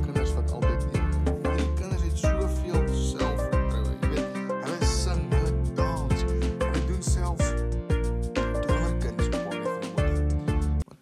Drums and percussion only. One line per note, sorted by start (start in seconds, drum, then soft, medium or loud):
0.16 kick medium
0.16 shaker medium
0.30 closed hi-hat medium
0.30 shaker medium
0.48 closed hi-hat medium
0.48 shaker medium
0.62 kick medium
0.62 closed hi-hat medium
0.80 shaker medium
0.94 kick medium
0.94 closed hi-hat medium
0.94 shaker medium
1.12 closed hi-hat medium
1.12 shaker medium
1.26 closed hi-hat medium
1.26 high timbale medium
1.26 shaker medium
1.45 cross-stick loud
1.45 high timbale medium
1.45 shaker medium
1.59 snare loud
1.59 closed hi-hat medium
1.59 shaker medium
1.77 closed hi-hat medium
1.77 shaker medium
1.91 kick medium
1.91 closed hi-hat medium
2.09 shaker medium
2.23 kick loud
2.23 closed hi-hat medium
2.23 shaker medium
2.41 closed hi-hat medium
2.41 shaker medium
2.56 closed hi-hat medium
2.74 kick medium
2.74 shaker medium
2.88 closed hi-hat medium
2.88 shaker medium
3.06 shaker medium
3.20 snare loud
3.20 closed hi-hat medium
3.38 shaker medium
3.53 kick loud
3.53 closed hi-hat medium
3.53 shaker medium
3.71 closed hi-hat medium
3.71 shaker medium
3.85 closed hi-hat medium
3.85 shaker medium
4.03 kick medium
4.03 cross-stick medium
4.03 shaker medium
4.17 snare loud
4.17 closed hi-hat medium
4.17 shaker medium
4.35 shaker medium
4.49 closed hi-hat medium
4.67 snare medium
4.67 shaker medium
4.81 kick loud
4.81 closed hi-hat medium
4.81 shaker medium
4.99 closed hi-hat medium
4.99 shaker medium
5.14 closed hi-hat medium
5.32 kick medium
5.32 shaker medium
5.46 closed hi-hat medium
5.46 shaker medium
5.65 shaker medium
5.78 kick medium
5.78 closed hi-hat medium
5.96 shaker medium
6.10 kick loud
6.10 closed hi-hat medium
6.10 shaker medium
6.28 closed hi-hat medium
6.28 shaker medium
6.43 snare medium
6.43 closed hi-hat medium
6.43 shaker medium
6.61 cross-stick loud
6.61 shaker medium
6.75 snare loud
6.75 closed hi-hat medium
6.75 shaker medium
6.93 shaker medium
7.07 kick medium
7.07 closed hi-hat medium
7.25 shaker medium
7.39 kick loud
7.39 closed hi-hat medium
7.39 shaker medium
7.57 closed hi-hat medium
7.57 shaker medium
7.72 closed hi-hat medium
7.90 kick loud
7.90 shaker medium
8.04 closed hi-hat medium
8.04 shaker medium
8.23 shaker medium
8.36 snare loud
8.36 closed hi-hat medium
8.54 shaker medium
8.69 kick loud
8.69 closed hi-hat medium
8.69 shaker medium
8.86 closed hi-hat medium
8.86 shaker medium
9.01 closed hi-hat medium
9.01 shaker medium
9.19 kick medium
9.19 cross-stick loud
9.19 shaker medium
9.33 snare loud
9.33 closed hi-hat medium
9.33 shaker medium
9.51 shaker medium
9.65 closed hi-hat medium
9.83 snare medium
9.83 shaker medium
9.98 kick loud
9.98 closed hi-hat medium
9.98 shaker medium
10.15 closed hi-hat medium
10.15 shaker medium
10.30 closed hi-hat medium
10.48 kick loud
10.48 shaker medium
10.62 closed hi-hat medium
10.62 shaker medium